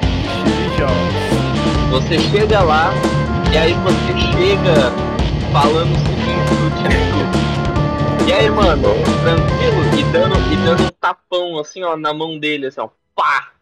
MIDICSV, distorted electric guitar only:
0, 0, Header, 1, 3, 480
1, 0, Start_track
1, 0, Tempo, 430108
1, 25, Time_signature, 4, 2, 24, 8
1, 12166, End_track
2, 0, Start_track
2, 0, Title_t, "Distorted electric guitar"
2, 0, Program_c, 0, 30
2, 17, Note_on_c, 0, 41, 110
2, 239, Note_off_c, 0, 41, 0
2, 243, Note_on_c, 0, 43, 101
2, 367, Note_off_c, 0, 43, 0
2, 501, Note_on_c, 0, 38, 110
2, 728, Note_off_c, 0, 38, 0
2, 741, Note_on_c, 0, 38, 73
2, 935, Note_off_c, 0, 38, 0
2, 975, Note_on_c, 0, 41, 100
2, 1210, Note_off_c, 0, 41, 0
2, 1214, Note_on_c, 0, 43, 93
2, 1447, Note_off_c, 0, 43, 0
2, 1451, Note_on_c, 0, 48, 106
2, 1692, Note_off_c, 0, 48, 0
2, 1703, Note_on_c, 0, 38, 104
2, 1927, Note_off_c, 0, 38, 0
2, 1940, Note_on_c, 0, 38, 106
2, 2044, Note_off_c, 0, 38, 0
2, 2058, Note_on_c, 0, 38, 70
2, 2154, Note_off_c, 0, 38, 0
2, 2167, Note_on_c, 0, 38, 75
2, 2289, Note_off_c, 0, 38, 0
2, 2302, Note_on_c, 0, 38, 74
2, 2408, Note_off_c, 0, 38, 0
2, 2412, Note_on_c, 0, 41, 113
2, 2532, Note_off_c, 0, 41, 0
2, 2537, Note_on_c, 0, 38, 74
2, 2643, Note_off_c, 0, 38, 0
2, 2656, Note_on_c, 0, 38, 70
2, 2767, Note_off_c, 0, 38, 0
2, 2781, Note_on_c, 0, 38, 76
2, 2873, Note_off_c, 0, 38, 0
2, 2886, Note_on_c, 0, 38, 74
2, 2990, Note_off_c, 0, 38, 0
2, 3003, Note_on_c, 0, 38, 99
2, 3110, Note_off_c, 0, 38, 0
2, 3123, Note_on_c, 0, 38, 67
2, 3233, Note_off_c, 0, 38, 0
2, 3247, Note_on_c, 0, 38, 75
2, 3448, Note_off_c, 0, 38, 0
2, 3491, Note_on_c, 0, 38, 75
2, 3690, Note_off_c, 0, 38, 0
2, 3837, Note_on_c, 0, 41, 106
2, 4075, Note_off_c, 0, 41, 0
2, 4080, Note_on_c, 0, 43, 107
2, 4190, Note_off_c, 0, 43, 0
2, 4313, Note_on_c, 0, 38, 116
2, 4553, Note_off_c, 0, 38, 0
2, 4566, Note_on_c, 0, 38, 71
2, 4768, Note_off_c, 0, 38, 0
2, 4807, Note_on_c, 0, 38, 72
2, 5008, Note_off_c, 0, 38, 0
2, 5043, Note_on_c, 0, 38, 75
2, 5174, Note_off_c, 0, 38, 0
2, 5187, Note_on_c, 0, 38, 79
2, 5378, Note_off_c, 0, 38, 0
2, 5557, Note_on_c, 0, 38, 75
2, 5743, Note_off_c, 0, 38, 0
2, 5798, Note_on_c, 0, 38, 114
2, 5900, Note_off_c, 0, 38, 0
2, 5913, Note_on_c, 0, 38, 71
2, 6015, Note_off_c, 0, 38, 0
2, 6028, Note_on_c, 0, 38, 76
2, 6140, Note_off_c, 0, 38, 0
2, 6153, Note_on_c, 0, 38, 66
2, 6259, Note_off_c, 0, 38, 0
2, 6263, Note_on_c, 0, 41, 110
2, 6377, Note_off_c, 0, 41, 0
2, 6383, Note_on_c, 0, 38, 77
2, 6496, Note_off_c, 0, 38, 0
2, 6510, Note_on_c, 0, 38, 76
2, 6622, Note_off_c, 0, 38, 0
2, 6635, Note_on_c, 0, 38, 78
2, 6747, Note_off_c, 0, 38, 0
2, 6760, Note_on_c, 0, 38, 73
2, 6868, Note_off_c, 0, 38, 0
2, 6882, Note_on_c, 0, 38, 111
2, 6978, Note_off_c, 0, 38, 0
2, 6992, Note_on_c, 0, 38, 75
2, 7091, Note_off_c, 0, 38, 0
2, 7104, Note_on_c, 0, 38, 77
2, 7296, Note_off_c, 0, 38, 0
2, 7339, Note_on_c, 0, 38, 74
2, 7534, Note_off_c, 0, 38, 0
2, 7698, Note_on_c, 0, 41, 112
2, 7934, Note_off_c, 0, 41, 0
2, 7945, Note_on_c, 0, 43, 108
2, 8057, Note_off_c, 0, 43, 0
2, 8196, Note_on_c, 0, 38, 107
2, 8423, Note_off_c, 0, 38, 0
2, 8447, Note_on_c, 0, 38, 71
2, 8628, Note_off_c, 0, 38, 0
2, 8666, Note_on_c, 0, 38, 72
2, 8857, Note_off_c, 0, 38, 0
2, 8923, Note_on_c, 0, 38, 74
2, 8998, Note_off_c, 0, 38, 0
2, 9011, Note_on_c, 0, 38, 76
2, 9210, Note_off_c, 0, 38, 0
2, 9370, Note_on_c, 0, 38, 69
2, 9570, Note_off_c, 0, 38, 0
2, 9598, Note_on_c, 0, 38, 117
2, 9718, Note_off_c, 0, 38, 0
2, 9731, Note_on_c, 0, 38, 73
2, 9851, Note_off_c, 0, 38, 0
2, 9864, Note_on_c, 0, 38, 73
2, 9967, Note_off_c, 0, 38, 0
2, 9980, Note_on_c, 0, 38, 70
2, 10094, Note_off_c, 0, 38, 0
2, 10099, Note_on_c, 0, 41, 111
2, 10214, Note_off_c, 0, 41, 0
2, 10221, Note_on_c, 0, 38, 76
2, 10317, Note_off_c, 0, 38, 0
2, 10331, Note_on_c, 0, 38, 70
2, 10445, Note_off_c, 0, 38, 0
2, 10459, Note_on_c, 0, 38, 78
2, 10563, Note_off_c, 0, 38, 0
2, 10577, Note_on_c, 0, 38, 71
2, 10689, Note_off_c, 0, 38, 0
2, 10703, Note_on_c, 0, 38, 100
2, 10800, Note_off_c, 0, 38, 0
2, 10814, Note_on_c, 0, 38, 71
2, 10937, Note_off_c, 0, 38, 0
2, 10950, Note_on_c, 0, 38, 78
2, 11139, Note_off_c, 0, 38, 0
2, 11178, Note_on_c, 0, 38, 72
2, 11373, Note_off_c, 0, 38, 0
2, 11537, Note_on_c, 0, 41, 110
2, 11753, Note_off_c, 0, 41, 0
2, 11758, Note_on_c, 0, 43, 103
2, 11884, Note_off_c, 0, 43, 0
2, 12009, Note_on_c, 0, 38, 117
2, 12166, Note_off_c, 0, 38, 0
2, 12166, End_track
3, 0, Start_track
3, 0, Title_t, "Muted distorted electric guitar strokes"
3, 387, Note_on_c, 9, 29, 53
3, 499, Note_off_c, 9, 29, 0
3, 3733, Note_on_c, 9, 29, 58
3, 3844, Note_off_c, 9, 29, 0
3, 4194, Note_on_c, 9, 29, 53
3, 4306, Note_off_c, 9, 29, 0
3, 7580, Note_on_c, 9, 29, 57
3, 7692, Note_off_c, 9, 29, 0
3, 8062, Note_on_c, 9, 29, 57
3, 8173, Note_off_c, 9, 29, 0
3, 11443, Note_on_c, 9, 29, 64
3, 11555, Note_off_c, 9, 29, 0
3, 11896, Note_on_c, 9, 29, 54
3, 12007, Note_off_c, 9, 29, 0
3, 12166, End_track
0, 0, End_of_file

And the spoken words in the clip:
Com o Steve Jobs. Você chega lá, e aí você chega falando o seguinte pro Tim Cook. Você E aí, tá mano? boa? tranquilo e dando, e dando um tapão assim, ó, na mão dele, assim, ó, pá!